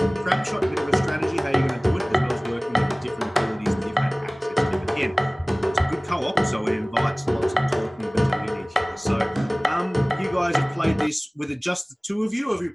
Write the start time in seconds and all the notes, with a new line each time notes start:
0.00 bombo low, cowbell, high conga, djembe bass
0.16 cowbell
0.32 bombo rim, low conga
0.47 bombo rim, cowbell, high conga, djembe tone
0.62 djembe slap, djembe tone
0.77 bombo rim, cowbell, djembe slap, high conga
0.93 bombo rim, bombo low, cowbell, djembe slap, high conga, djembe bass, low conga
1.08 djembe slap
1.22 cowbell, djembe slap, djembe tone
1.38 djembe slap, djembe tone, high conga
1.54 bombo rim, cowbell, djembe slap, low conga, djembe bass
1.69 djembe slap
1.84 bombo rim, bombo low, cowbell, djembe slap, high conga, djembe tone, djembe bass
2.00 cowbell, djembe slap
2.14 bombo rim, djembe bass, low conga
2.30 cowbell, djembe slap, djembe tone
2.45 bombo rim, djembe slap, high conga
2.62 cowbell
2.75 bombo rim, bombo low, cowbell, djembe slap, high conga, djembe bass, low conga
2.90 djembe slap
3.06 cowbell, djembe slap
3.21 djembe slap, high conga, djembe tone
3.36 bombo rim, cowbell, djembe slap, low conga
3.52 djembe slap
3.66 bombo rim, bombo low, cowbell, djembe slap, high conga, djembe bass
3.82 cowbell, djembe slap
3.97 bombo rim, low conga
4.12 cowbell, djembe tone
4.27 bombo rim, djembe slap, high conga
4.42 cowbell
4.57 bombo rim, bombo low, cowbell, djembe slap, high conga, low conga, djembe bass
4.73 djembe slap, djembe tone, high conga
4.88 cowbell, djembe slap
5.03 djembe tone, high conga
5.18 bombo rim, cowbell, djembe tone, low conga
5.33 djembe slap
5.47 bombo rim, bombo low, cowbell, djembe slap, high conga, djembe bass
5.49 djembe slap
5.63 cowbell, djembe slap, djembe tone
5.78 bombo rim, djembe slap, low conga
5.92 cowbell, djembe tone
6.08 bombo rim, djembe slap, djembe tone, high conga
6.22 cowbell
6.37 bombo rim, bombo low, cowbell, djembe tone, high conga, low conga, djembe bass
6.53 djembe slap, high conga
6.67 cowbell, djembe tone
6.82 bombo rim, djembe tone
6.97 bombo rim, cowbell, djembe slap, djembe tone, low conga
7.12 bombo rim, djembe slap
7.27 bombo low, cowbell, djembe slap, high conga, djembe tone, djembe bass
7.42 cowbell, djembe slap, djembe tone
7.57 bombo rim, high conga, djembe bass, low conga
7.71 cowbell, djembe slap, djembe bass
7.85 bombo rim, djembe slap
8.00 cowbell, djembe slap
8.15 bombo low, cowbell, high conga, djembe bass, low conga
8.30 bombo rim, djembe slap, high conga
8.44 cowbell, djembe slap
8.60 djembe tone
8.76 bombo rim, cowbell, djembe slap
8.92 high conga
9.05 bombo low, cowbell, high conga, djembe bass
9.20 bombo rim, cowbell, djembe slap
9.36 low conga
9.50 cowbell, djembe slap, high conga, djembe tone
9.65 bombo rim, djembe slap
9.80 cowbell
9.95 bombo low, cowbell, high conga, low conga, djembe bass
10.10 bombo rim, djembe slap, high conga
10.24 cowbell, djembe slap
10.40 djembe tone
10.54 bombo rim, cowbell, djembe slap, low conga
10.69 high conga
10.84 bombo low, cowbell, high conga, djembe bass
10.99 bombo rim, cowbell, djembe slap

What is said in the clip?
crap shot, bit of a strategy how you're going to do it, as well as working with the different abilities that you've had access to. But again, well, it's a good co-op, so it invites lots of talking between each other. So um, you guys have played this with just the two of you, or have you